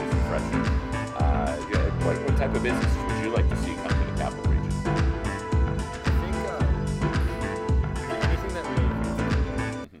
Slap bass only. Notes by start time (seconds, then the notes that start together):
0.12 A1
0.53 A1
0.93 A2
1.20 muted slap bass stroke
1.34 A1
1.61 muted slap bass stroke
1.74 E1
2.28 A1
2.69 A1
3.09 A2
3.51 A1
3.78 muted slap bass stroke
3.90 G1
4.45 G1
4.86 G1
5.25 G2
5.52 muted slap bass stroke
5.67 G1
5.94 muted slap bass stroke
6.07 D2
6.61 G1
7.02 G1
7.42 G2
7.83 G1
8.10 muted slap bass stroke
8.23 G2
8.77 A1
9.18 A1
9.58 A2